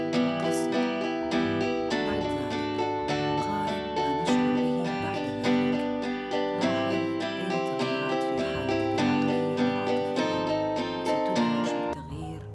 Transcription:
Already playing: B3 E4 G4
0.13 E3 G3 B3 E4 G4
0.42 B3 E4 G4
0.72 G3 B3 E4 G4
1.01 B3 E4 G4
1.31 E3 G3 B3 E4 G4
1.61 B3 E4 G4
1.90 D3 A3 D4 F#4 A4
2.21 D4 F#4 A4
2.50 A3 D4 F#4 A4
2.78 D4 F#4 A4
3.08 D3 A3 D4 F#4 A4
3.37 D4 F#4 A4
3.67 A3 D4 F#4 A4
3.96 D4 F#4 A4
4.27 G2 D3 G3 B3 D4 G4
4.55 G3 B3 D4 G4
4.84 G3 B3 D4 G4
5.14 G3 B3 D4 G4
5.44 G2 D3 G3 B3 D4 G4
5.72 G3 B3 D4 G4
6.02 G3 B3 D4 G4
6.31 G3 B3 D4 G4
6.61 C3 G3 C4 E4 G4
6.90 C4 E4 G4
7.20 G3 C4 E4 G4
7.50 C4 E4 G4
7.79 C3 G3 C4 E4 G4
8.09 C4 E4 G4
8.37 G3 C4 E4 G4
8.69 C4 E4 G4
8.98 G2 D3 G3 B3 D4 G4
9.28 G3 B3 D4 G4
9.57 G3 B3 D4 G4
9.87 G3 B3 D4 G4
10.16 F3 C4 D#4 A4
10.47 C4 D#4 A4
10.76 F3 C4 D#4 A4
11.06 C4 D#4 A4
11.35 A#2 D3 F3 A#3 D4 A#4
11.64 F3 A#3 D4 A#4

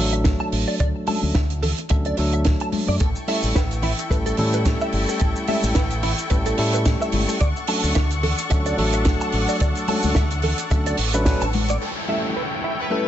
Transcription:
Already playing: A1 F#3 A3 D4 A4
0.13 E5, closed hi-hat
0.24 kick, snare, closed hi-hat
0.40 A5
0.52 A1, open hi-hat
0.68 D5
0.80 D2 D5, kick, closed hi-hat
1.07 F#3 A3 C#4 D4 A4 A5, open hi-hat, high conga
1.23 D2
1.35 D2 E5, kick, snare, closed hi-hat
1.50 closed hi-hat
1.63 A4, open hi-hat, low conga
1.78 closed hi-hat
1.89 D2 F#3 A3 C#4 D4 A4 E5, kick, closed hi-hat
2.05 D5, closed hi-hat
2.17 D2 F#3 A3 D4 A4, open hi-hat
2.32 E5, closed hi-hat
2.44 kick, snare, closed hi-hat
2.60 A5, closed hi-hat
2.72 muted fingered electric bass stroke, open hi-hat, high conga
2.88 F#2 D5
3.00 A1 E4 A4 G5 C#6, kick, closed hi-hat, shaker
3.15 shaker
3.28 G3 A3 C#4 E4 A4 E5, open hi-hat
3.43 A1, shaker
3.55 A1 B4, kick, snare, closed hi-hat, shaker
3.71 closed hi-hat, shaker
3.82 E4, open hi-hat, low conga
3.99 closed hi-hat, shaker
4.10 A1 G3 A3 C#4 E4 A4 B4, kick, closed hi-hat, shaker
4.26 A4, closed hi-hat, shaker
4.37 A2 G3 A3 C#4 E4 A4, open hi-hat, low conga
4.53 B4, closed hi-hat, shaker
4.65 kick, snare, closed hi-hat, shaker
4.81 E5, shaker
4.92 G1, open hi-hat
5.09 A4, shaker
5.19 A1 A4, kick, closed hi-hat, shaker
5.36 shaker
5.47 G3 A3 C#4 E4 A4 E5, open hi-hat, high conga
5.63 A1, shaker
5.75 A1 B4, kick, snare, closed hi-hat, shaker
5.90 closed hi-hat, shaker
6.03 E4, open hi-hat, low conga
6.18 closed hi-hat, shaker
6.30 A1 G3 A3 C#4 E4 A4 B4, kick, closed hi-hat, shaker
6.46 A4, closed hi-hat, shaker
6.57 A2 G3 A3 C#4 E4 A4, open hi-hat
6.73 B4, closed hi-hat, shaker
6.85 kick, snare, closed hi-hat, shaker
7.02 E5, shaker
7.12 G1, open hi-hat, high conga
7.29 A4, shaker
7.40 D2 D4 A4 D5 F#5, kick, closed hi-hat, shaker
7.56 shaker
7.67 F#3 A3 C#4 D4 A4 A5, open hi-hat
7.83 D2, shaker
7.95 D2 E5, kick, snare, closed hi-hat, shaker
8.10 closed hi-hat, shaker
8.23 A4, open hi-hat, low conga
8.38 closed hi-hat, shaker
8.50 D2 F#3 A3 C#4 D4 A4 E5, kick, closed hi-hat, shaker
8.66 D5, closed hi-hat, shaker
8.77 A1 F#3 A3 D4 A4, open hi-hat, low conga
8.93 E5, closed hi-hat, shaker
9.05 kick, snare, closed hi-hat, shaker
9.21 A5, shaker
9.32 A1, open hi-hat
9.48 D5, shaker
9.60 D2 D5, kick, closed hi-hat, shaker
9.75 closed hi-hat, shaker
9.88 F#3 A3 C#4 D4 A4 A5, open hi-hat, high conga
10.03 D2, high conga, shaker
10.15 D2 E5, kick, snare, closed hi-hat, shaker
10.31 closed hi-hat, shaker
10.42 A4, open hi-hat, low conga
10.58 closed hi-hat, shaker
10.71 D2 F#3 A3 C#4 D4 A4 E5, kick, closed hi-hat, shaker
10.86 D5, closed hi-hat, shaker
10.97 A1, open hi-hat
11.13 F#3 A3 C#4 D4 B4 E5, closed hi-hat, shaker
11.25 F#3 A3 C#4 D4 B4, kick, snare, closed hi-hat, shaker
11.41 A1 A5, closed hi-hat, shaker
11.53 open hi-hat, high conga
11.68 D5, closed hi-hat, shaker
11.81 E4 A4 C#5 G5, downlifter
12.08 G3 A3 C#4 E4 A4 E5
12.36 B4
12.64 E4
12.80 B4
12.90 G3 A3 C#4 E4 A4 B4

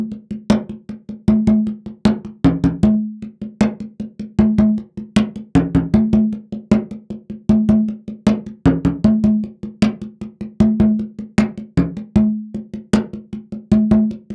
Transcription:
0.12 high conga
0.31 high conga
0.50 high conga
0.69 high conga
0.89 high conga
1.09 high conga
1.28 high conga
1.47 high conga
1.67 high conga
1.86 high conga
2.05 high conga
2.25 high conga
2.44 high conga, low conga
2.64 high conga, low conga
2.83 high conga
3.22 high conga
3.42 high conga
3.61 high conga
3.80 high conga
4.00 high conga
4.19 high conga
4.39 high conga
4.58 high conga
4.78 high conga
4.97 high conga
5.16 high conga
5.36 high conga
5.55 high conga, low conga
5.75 high conga, low conga
5.94 high conga
6.13 high conga
6.33 high conga
6.52 high conga
6.71 high conga
6.91 high conga
7.10 high conga
7.30 high conga
7.49 high conga
7.69 high conga
7.88 high conga
8.08 high conga
8.27 high conga
8.46 high conga
8.66 high conga, low conga
8.85 high conga, low conga
9.04 high conga
9.24 high conga
9.44 high conga
9.63 high conga
9.82 high conga
10.02 high conga
10.21 high conga
10.41 high conga
10.60 high conga
10.80 high conga
10.99 high conga
11.19 high conga
11.38 high conga
11.58 high conga
11.77 high conga, low conga
11.97 high conga
12.16 high conga
12.54 high conga
12.74 high conga
12.93 high conga
13.13 high conga
13.33 high conga
13.52 high conga
13.72 high conga
13.91 high conga
14.11 high conga
14.30 high conga

